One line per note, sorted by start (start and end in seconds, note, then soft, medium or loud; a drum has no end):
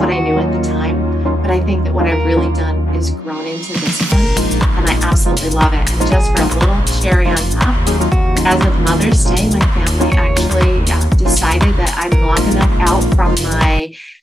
0.00 3.12 D#2 medium
0.00 3.09 F#3 medium
0.00 3.09 C#4 medium
0.00 0.09 C#4 medium
0.00 0.09 D#4 medium
0.00 3.08 F4 medium
0.00 0.09 F4 medium
0.00 3.08 D#5 medium
0.12 0.38 F#4 medium
0.36 1.22 F#3 medium
0.36 1.22 A#3 medium
0.36 1.22 C#4 medium
0.36 1.22 D#4 medium
0.36 1.23 F4 medium
1.25 1.34 F#3 medium
1.25 1.34 A#3 medium
1.25 1.34 C#4 medium
1.25 1.34 D#4 medium
1.25 1.34 F4 medium
2.00 2.09 F#3 medium
2.00 2.09 A#3 medium
2.00 2.09 C#4 medium
2.00 2.09 D#4 medium
2.00 2.09 F4 loud
2.12 2.38 A#4 medium
2.36 2.47 F#3 medium
2.36 2.47 A#3 medium
2.36 2.47 C#4 medium
2.36 2.47 D#4 medium
2.36 2.47 F4 medium
3.12 reverse cymbal medium
3.75 snare soft
3.87 snare medium
4.01 snare medium
4.12 4.45 A#1 loud
4.12 4.38 A#4 loud
4.12 kick loud
4.12 crash loud
4.12 shaker soft
4.36 5.22 F3 medium
4.36 5.22 G#3 medium
4.36 5.22 A#3 medium
4.36 5.22 D#4 medium
4.36 5.23 F4 medium
4.36 finger snap medium
4.36 open hi-hat loud
4.36 shaker medium
4.51 4.69 A#1 medium
4.51 shaker soft
4.62 kick loud
4.62 clap loud
4.62 shaker soft
4.75 5.07 A#1 loud
4.87 open hi-hat loud
4.87 shaker medium
5.01 shaker soft
5.12 5.52 F1 medium
5.12 kick loud
5.12 shaker soft
5.25 5.34 F3 medium
5.25 5.34 G#3 medium
5.25 5.34 A#3 medium
5.25 5.34 D#4 medium
5.25 5.34 F4 medium
5.37 open hi-hat loud
5.37 shaker medium
5.51 5.69 A#1 medium
5.51 shaker soft
5.62 kick loud
5.62 clap loud
5.62 shaker soft
5.75 6.07 A#1 loud
5.87 finger snap medium
5.87 open hi-hat loud
5.87 shaker medium
6.00 6.09 F3 loud
6.00 6.09 G#3 medium
6.00 6.09 A#3 medium
6.00 6.09 D#4 medium
6.00 6.09 F4 loud
6.00 shaker soft
6.12 6.45 A#1 medium
6.12 6.38 G#4 loud
6.12 kick loud
6.12 shaker soft
6.36 6.47 F3 medium
6.36 6.47 G#3 medium
6.36 6.47 A#3 medium
6.36 6.47 D#4 medium
6.36 6.47 F4 loud
6.36 finger snap medium
6.36 open hi-hat loud
6.36 shaker medium
6.50 6.69 A#1 medium
6.50 clap soft
6.50 shaker soft
6.62 kick loud
6.62 clap loud
6.62 shaker soft
6.75 7.07 A#1 loud
6.87 open hi-hat loud
6.87 shaker medium
7.01 shaker soft
7.12 7.52 F1 medium
7.12 kick loud
7.12 shaker soft
7.25 7.34 F3 loud
7.25 7.34 G#3 medium
7.25 7.34 A#3 medium
7.25 7.34 D#4 medium
7.25 7.34 F4 loud
7.37 open hi-hat loud
7.37 shaker medium
7.50 7.69 A#1 medium
7.50 shaker soft
7.62 kick loud
7.62 clap loud
7.62 shaker soft
7.75 8.07 D#2 medium
7.86 7.97 F#3 medium
7.86 7.97 A#3 medium
7.86 7.97 C#4 medium
7.86 7.97 D#4 medium
7.86 7.97 G#4 medium
7.86 open hi-hat loud
7.86 shaker medium
8.00 8.09 F#3 medium
8.00 8.09 A#3 medium
8.00 8.09 C#4 medium
8.00 8.09 D#4 medium
8.00 8.09 F4 loud
8.00 shaker soft
8.12 8.45 D#2 loud
8.12 8.38 F#4 loud
8.12 kick loud
8.12 shaker soft
8.36 9.22 F#3 medium
8.36 9.22 A#3 medium
8.36 9.22 C#4 medium
8.36 9.22 D#4 medium
8.36 9.23 F4 medium
8.36 finger snap medium
8.36 open hi-hat loud
8.36 shaker medium
8.50 8.69 D#2 medium
8.50 shaker soft
8.62 kick loud
8.62 clap loud
8.62 shaker soft
8.75 9.07 D#2 loud
8.87 open hi-hat loud
8.87 shaker medium
9.01 shaker soft
9.12 9.52 A#1 medium
9.12 kick loud
9.12 shaker soft
9.25 9.34 F#3 medium
9.25 9.34 A#3 medium
9.25 9.34 C#4 medium
9.25 9.34 D#4 medium
9.25 9.34 F4 medium
9.37 open hi-hat loud
9.37 shaker medium
9.50 9.69 D#2 medium
9.50 shaker soft
9.62 kick loud
9.62 clap loud
9.62 shaker soft
9.75 10.07 D#2 loud
9.87 finger snap medium
9.87 open hi-hat loud
9.87 shaker medium
10.00 10.09 F#3 loud
10.00 10.09 A#3 medium
10.00 10.09 C#4 medium
10.00 10.09 D#4 medium
10.00 10.09 F4 loud
10.00 shaker soft
10.12 10.45 D#2 loud
10.12 10.38 C#5 loud
10.12 kick loud
10.12 shaker soft
10.36 10.47 F#3 medium
10.36 10.47 A#3 medium
10.36 10.47 C#4 medium
10.36 10.47 D#4 medium
10.36 10.47 F4 medium
10.36 finger snap medium
10.36 open hi-hat loud
10.36 shaker medium
10.50 10.69 D#2 medium
10.50 clap soft
10.50 shaker soft
10.62 kick loud
10.62 clap loud
10.62 shaker soft
10.75 11.07 D#2 loud
10.87 open hi-hat loud
10.87 shaker medium
11.01 shaker soft
11.12 11.52 A#1 medium
11.12 kick loud
11.12 shaker soft
11.25 11.34 F#3 loud
11.25 11.34 A#3 medium
11.25 11.34 C#4 medium
11.25 11.34 D#4 medium
11.25 11.34 F4 loud
11.37 open hi-hat loud
11.37 shaker medium
11.51 11.77 D#2 medium
11.51 shaker soft
11.62 kick loud
11.62 clap loud
11.62 shaker soft
11.75 11.84 A#1 loud
11.87 open hi-hat loud
11.87 shaker medium
12.01 shaker soft
12.12 12.45 A#1 loud
12.12 12.38 A#4 loud
12.12 kick loud
12.12 shaker soft
12.36 13.22 F3 medium
12.36 13.22 G#3 medium
12.36 13.22 A#3 medium
12.36 13.23 D#4 medium
12.36 13.23 F4 medium
12.36 finger snap medium
12.36 open hi-hat loud
12.36 ride medium
12.36 shaker medium
12.51 12.69 A#1 medium
12.51 shaker soft
12.62 kick loud
12.62 clap loud
12.62 shaker soft
12.76 13.07 A#1 loud
12.87 open hi-hat loud
12.87 ride medium
12.87 shaker medium
13.01 shaker soft
13.12 13.52 F1 medium
13.12 kick loud
13.12 shaker soft
13.25 13.34 F3 medium
13.25 13.34 G#3 medium
13.25 13.34 A#3 medium
13.25 13.34 D#4 medium
13.25 13.34 F4 medium
13.37 open hi-hat loud
13.37 ride medium
13.37 shaker medium
13.51 13.69 A#1 medium
13.51 shaker soft
13.62 kick loud
13.62 clap loud
13.62 shaker soft
13.76 13.80 A#1 medium